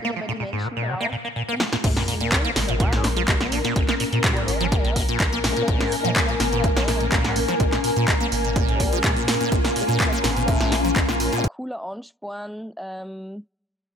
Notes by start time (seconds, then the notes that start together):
0.05 A#3
0.16 F3
0.29 A#2
0.40 A#2
0.53 G#2
0.64 B2
0.77 A#2
0.88 C#3
1.01 A#3
1.12 A#2
1.25 A#3
1.36 A#2
1.49 A#3
1.60 F3, snare
1.73 A#2, snare
1.84 A#1 A#2 A#3 C#4 A#4, kick, closed hi-hat, crash, sub drop
1.97 A#2 A#4, snare, closed hi-hat
2.08 A#2, open hi-hat
2.21 A#2, closed hi-hat
2.32 A#1, kick, clap, closed hi-hat
2.45 A#3, closed hi-hat
2.56 G#1 A#2, snare, open hi-hat
2.69 A#2, closed hi-hat
2.80 A#2, kick, closed hi-hat
2.93 A#1 G#2, snare, closed hi-hat
3.04 A#2, snare, open hi-hat
3.17 F3, closed hi-hat
3.28 A#1 A#2, kick, clap, closed hi-hat
3.39 A#2 G#5, snare, closed hi-hat
3.52 A#2, open hi-hat
3.65 A#2, snare, closed hi-hat
3.76 A#1, kick, closed hi-hat
3.89 A#3, snare, clap, closed hi-hat
4.00 A#2, open hi-hat
4.13 A#2, closed hi-hat
4.24 A#2, kick, clap, closed hi-hat
4.37 G#2, closed hi-hat
4.48 G#1 A#2, open hi-hat
4.61 F3, closed hi-hat
4.72 A#2, kick, closed hi-hat
4.85 A#1 A#2, closed hi-hat
4.96 A#2, kick, open hi-hat
5.09 A#2, closed hi-hat
5.20 A#1, kick, clap, closed hi-hat
5.33 A#3, closed hi-hat
5.44 A#2, snare, open hi-hat
5.57 A#2, closed hi-hat
5.68 A#1 A#2, kick, closed hi-hat
5.81 G#2, snare, closed hi-hat
5.92 A#2, open hi-hat
6.05 A#2 F3, closed hi-hat
6.16 A#2, kick, clap, closed hi-hat
6.29 A#2, closed hi-hat
6.40 G#1 A#2, snare, open hi-hat
6.53 A#2, closed hi-hat
6.64 A#1, kick, closed hi-hat
6.77 A#1 A#3, snare, closed hi-hat
6.88 A#2, snare, open hi-hat
7.00 A#2, closed hi-hat
7.12 A#1 A#2, kick, clap, closed hi-hat
7.24 G#2, snare, closed hi-hat
7.36 A#2, open hi-hat
7.48 F3, snare, closed hi-hat
7.60 A#1 A#2, kick, closed hi-hat
7.73 A#2, snare, clap, closed hi-hat
7.84 A#2, open hi-hat
7.97 A#2, closed hi-hat
8.08 A#1, kick, clap, closed hi-hat
8.21 A#3, closed hi-hat
8.32 G#1 A#2, open hi-hat
8.45 A#2, closed hi-hat
8.56 A#2, kick, closed hi-hat
8.69 A#1 G#2, closed hi-hat
8.80 A#2, kick, open hi-hat
8.93 F3, closed hi-hat
9.04 A#2, kick, clap, closed hi-hat
9.17 A#2, closed hi-hat
9.28 A#2, snare, open hi-hat
9.41 A#2, closed hi-hat
9.52 A#1 A#2 F4, kick, closed hi-hat
9.65 A#2, snare, closed hi-hat
9.76 A#2, open hi-hat
9.89 A#2, closed hi-hat
10.00 A#1, kick, clap, closed hi-hat
10.13 A#3, closed hi-hat
10.24 G#1 A#2, snare, open hi-hat
10.37 A#2, closed hi-hat
10.48 A#2, kick, closed hi-hat
10.61 A#1 G#2, snare, closed hi-hat
10.72 A#2, snare, open hi-hat
10.85 F3, closed hi-hat
10.96 A#1 A#2, kick, clap, closed hi-hat
11.07 A#2 A#5, snare, closed hi-hat
11.20 A#2, open hi-hat
11.33 A#2, snare, closed hi-hat
11.44 A#1, kick, closed hi-hat